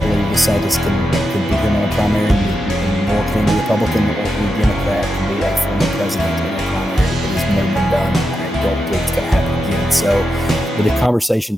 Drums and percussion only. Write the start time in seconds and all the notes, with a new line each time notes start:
0.34 ride
0.73 ride
1.13 snare, ride
1.52 ride
1.91 ride
2.30 kick, crash
2.70 ride
3.09 ride
3.47 snare, ride
3.86 ride
4.25 ride
4.63 kick, ride
5.03 ride
5.41 ride
5.80 snare, ride
6.20 ride
6.59 ride
6.97 kick, crash
7.37 ride
7.76 ride
8.15 snare, ride
8.54 ride
8.93 ride
9.32 kick, ride
9.71 ride
10.10 ride
10.49 snare, ride
10.89 ride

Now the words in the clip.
believe DeSantis can can beat him in a primary, and, and, nor can any Republican or any Democrat can beat a former president in a primary. It has never been done, and I don't believe it's going to happen again. So, the, the conversation